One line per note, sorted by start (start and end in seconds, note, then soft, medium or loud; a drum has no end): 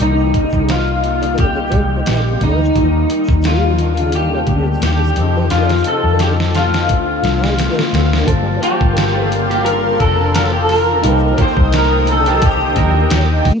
0.00 0.43 C2 medium
0.00 0.32 C3 medium
0.00 0.33 G3 medium
0.00 0.34 A#3 medium
0.00 0.72 D#4 medium
0.00 0.35 D#4 medium
0.33 1.02 C3 medium
0.33 1.04 G3 soft
0.33 1.05 A#3 medium
0.33 1.06 D#4 medium
0.33 kick medium
0.33 closed hi-hat medium
0.53 1.68 C2 medium
0.53 kick medium
0.69 1.35 F4 medium
0.69 snare loud
0.69 closed hi-hat medium
1.03 1.69 C3 medium
1.03 1.71 G3 medium
1.03 1.73 A#3 medium
1.03 1.74 D#4 medium
1.03 closed hi-hat medium
1.23 closed hi-hat soft
1.38 2.45 G4 medium
1.38 kick medium
1.38 closed hi-hat medium
1.70 2.00 C2 medium
1.70 2.05 C3 medium
1.70 2.06 G3 medium
1.70 2.07 A#3 medium
1.70 kick medium
1.70 closed hi-hat medium
1.74 2.07 D#4 medium
2.06 2.34 A#1 medium
2.06 2.39 C3 medium
2.06 2.41 G3 medium
2.06 2.42 A#3 medium
2.06 2.42 D#4 medium
2.06 snare loud
2.06 closed hi-hat medium
2.40 2.69 D2 medium
2.40 2.74 C3 medium
2.40 2.75 G3 medium
2.40 2.76 A#3 medium
2.40 3.49 D#4 medium
2.40 2.77 D#4 medium
2.40 kick medium
2.40 closed hi-hat medium
2.75 3.03 D#2 medium
2.75 3.08 D#3 medium
2.75 3.09 G3 medium
2.75 3.10 A#3 medium
2.75 kick medium
2.75 closed hi-hat medium
3.09 3.77 D#3 medium
3.09 3.78 G3 medium
3.09 3.79 A#3 medium
3.09 closed hi-hat medium
3.29 4.44 D#2 medium
3.29 kick medium
3.44 4.15 F4 medium
3.44 snare loud
3.44 closed hi-hat medium
3.78 4.53 D#3 medium
3.78 4.47 G3 medium
3.78 4.48 A#3 medium
3.78 4.49 D4 medium
3.78 closed hi-hat medium
3.97 closed hi-hat soft
4.12 4.79 G4 medium
4.12 closed hi-hat medium
4.47 4.75 D2 medium
4.47 4.81 G3 medium
4.47 4.82 A#3 medium
4.47 4.84 D4 medium
4.47 kick medium
4.47 closed hi-hat soft
4.80 5.09 D#2 medium
4.80 5.16 D#3 medium
4.80 5.15 G3 medium
4.80 5.16 A#3 medium
4.80 5.48 G4 medium
4.80 snare loud
4.80 closed hi-hat medium
4.85 5.17 D4 medium
5.15 5.44 F2 loud
5.15 5.49 F3 medium
5.15 5.50 C4 medium
5.15 5.51 D#4 medium
5.15 5.51 A4 medium
5.15 closed hi-hat medium
5.50 5.79 F2 medium
5.50 5.83 F3 medium
5.50 5.85 C4 medium
5.50 5.86 D#4 medium
5.50 5.83 F4 medium
5.50 5.86 A4 medium
5.50 snare medium
5.50 closed hi-hat medium
5.69 snare soft
5.69 closed hi-hat soft
5.84 6.52 F3 medium
5.84 6.53 C4 soft
5.84 6.54 D#4 medium
5.84 6.20 A4 medium
5.84 closed hi-hat medium
5.88 6.56 A4 medium
6.04 6.90 F2 loud
6.19 6.30 G4 medium
6.19 snare medium
6.19 closed hi-hat medium
6.40 snare medium
6.52 6.88 F3 medium
6.52 6.89 C4 medium
6.52 6.90 D#4 medium
6.52 7.55 F4 medium
6.52 snare medium
6.52 closed hi-hat medium
6.56 6.90 A4 medium
6.74 snare medium
6.74 closed hi-hat soft
6.88 7.17 D2 medium
6.88 7.21 D3 medium
6.88 7.23 A3 medium
6.88 7.24 C4 medium
6.88 7.25 F4 medium
6.88 kick medium
6.88 closed hi-hat medium
7.22 7.66 C2 medium
7.22 7.56 D3 medium
7.22 7.57 A3 medium
7.22 7.59 C4 medium
7.22 7.60 F4 medium
7.22 snare medium
7.22 closed hi-hat medium
7.44 snare medium
7.58 7.89 D3 medium
7.58 7.91 A3 medium
7.58 7.92 C4 medium
7.58 7.93 F4 medium
7.58 snare medium
7.58 closed hi-hat medium
7.79 snare medium
7.91 8.21 D2 medium
7.91 8.26 D3 medium
7.91 8.25 A3 medium
7.91 8.25 C4 medium
7.91 8.27 F4 medium
7.91 closed hi-hat medium
7.95 snare medium
8.13 snare medium
8.24 8.55 G1 medium
8.24 8.60 G3 medium
8.24 10.98 A#3 medium
8.24 8.61 C4 medium
8.24 10.99 F4 medium
8.24 11.00 A5 medium
8.24 kick medium
8.24 closed hi-hat medium
8.28 11.02 A#3 medium
8.28 8.62 F4 medium
8.28 8.62 A#4 medium
8.28 11.00 C5 medium
8.28 11.01 F5 medium
8.28 11.02 A5 medium
8.28 11.02 C6 medium
8.61 9.15 G3 medium
8.61 8.81 A#3 medium
8.61 9.15 C4 medium
8.61 9.14 F4 medium
8.61 8.80 G4 medium
8.61 9.64 G4 medium
8.61 9.12 A#4 medium
8.61 closed hi-hat medium
8.81 9.96 G1 loud
8.81 kick loud
8.97 snare loud
8.97 closed hi-hat medium
9.13 9.30 A3 medium
9.13 9.64 C4 soft
9.13 9.30 F4 medium
9.13 9.65 F4 soft
9.13 9.64 A#4 medium
9.32 closed hi-hat medium
9.50 9.65 A#3 medium
9.50 9.65 G4 medium
9.50 closed hi-hat soft
9.63 10.18 G3 medium
9.63 10.19 C4 medium
9.63 10.18 F4 medium
9.63 9.97 A#4 medium
9.63 closed hi-hat medium
9.67 10.15 A#4 medium
10.00 11.00 F1 medium
10.00 10.51 D4 medium
10.00 10.34 A4 medium
10.00 10.50 A#4 medium
10.00 kick medium
10.00 closed hi-hat medium
10.17 10.54 C4 soft
10.17 10.53 F4 medium
10.17 10.50 A#4 medium
10.34 10.43 A#4 medium
10.34 snare loud
10.34 closed hi-hat loud
10.43 10.52 A4 medium
10.52 11.03 F4 medium
10.52 10.61 G4 medium
10.52 11.03 A#4 soft
10.56 11.02 C4 soft
10.62 10.70 A4 medium
10.69 11.41 A#4 loud
10.69 open hi-hat soft
11.01 11.32 C2 medium
11.01 11.35 C3 medium
11.01 13.54 A#3 medium
11.01 11.36 A#3 medium
11.01 13.54 D#4 medium
11.01 11.37 D#4 medium
11.01 13.54 G4 medium
11.01 11.38 G4 medium
11.01 13.54 C5 medium
11.01 13.54 G5 medium
11.01 13.54 D#6 medium
11.01 closed hi-hat medium
11.07 11.12 B4 medium
11.13 13.54 C5 medium
11.37 11.91 C3 medium
11.37 11.91 A#3 medium
11.37 11.56 A#3 medium
11.37 11.90 D#4 medium
11.37 11.56 G4 medium
11.37 11.88 G4 medium
11.37 kick medium
11.37 closed hi-hat medium
11.42 11.75 C5 loud
11.57 12.72 C2 loud
11.57 kick loud
11.73 12.10 A#4 medium
11.73 snare loud
11.73 closed hi-hat medium
11.89 12.06 A3 medium
11.89 12.41 A#3 soft
11.89 12.41 D#4 medium
11.89 12.06 F4 medium
11.89 12.41 G4 medium
12.07 12.45 A4 medium
12.07 closed hi-hat medium
12.26 12.42 A#3 medium
12.26 12.41 G4 medium
12.26 closed hi-hat soft
12.41 12.95 C3 medium
12.41 12.95 A#3 medium
12.41 12.96 D#4 medium
12.41 12.93 G4 medium
12.41 kick loud
12.41 closed hi-hat medium
12.46 13.43 G4 medium
12.76 13.04 D#2 medium
12.76 13.27 D4 medium
12.76 13.26 A#4 medium
12.76 kick medium
12.76 closed hi-hat medium
12.95 13.30 D#4 soft
12.95 13.27 G4 medium
12.99 13.32 A#3 medium
13.10 13.38 D#2 medium
13.10 snare loud
13.10 closed hi-hat medium
13.29 13.54 D#4 medium
13.29 13.54 G4 medium
13.33 13.54 A#3 soft
13.45 13.54 D2 medium
13.45 kick medium
13.45 open hi-hat soft